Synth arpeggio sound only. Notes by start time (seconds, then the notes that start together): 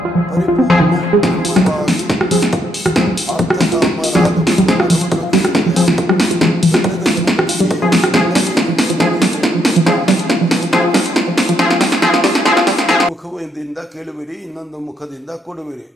0.05 F4
0.15 F3
0.37 F3
0.48 F4
0.58 C4
0.70 F3
0.80 D#3
0.91 F3
1.13 G#3
1.35 F3
1.45 F4
1.56 G3
1.78 F4
1.88 F3
2.10 F3
2.21 F4
2.31 G3
2.53 F4
2.64 F3
2.86 F3
2.96 F4
3.07 G3
3.29 F4
3.39 F3
3.61 F3
3.72 F4
3.82 G3
4.04 F4
4.15 F3
4.37 F3
4.47 F4
4.58 G3
4.80 F4
4.90 F3
5.12 F3
5.23 F4
5.33 G3
5.55 F4
5.66 F3
5.88 F3
5.98 F4
6.09 G3
6.31 F4
6.41 F3
6.63 F3
6.74 F4
6.84 G3
7.06 F4
7.17 F3
7.39 F3
7.49 F4
7.60 G3
7.82 F4
7.92 F3
8.14 F3
8.25 F4
8.35 G3
8.57 F4
8.68 F3
8.90 F3
9.00 F3
9.11 F4
9.22 G3
9.43 F4
9.55 F3
9.76 F3
9.86 F3
9.98 F4
10.08 G3
10.30 F4
10.41 F3
10.62 F3
10.73 F3
10.84 F4
10.94 G3
11.16 F4
11.27 F3
11.49 F3
11.59 F3
11.70 F4
11.81 G3
12.02 F3
12.14 F4
12.24 G3
12.45 F3
12.57 F4
12.67 G3
12.89 F3
13.00 F4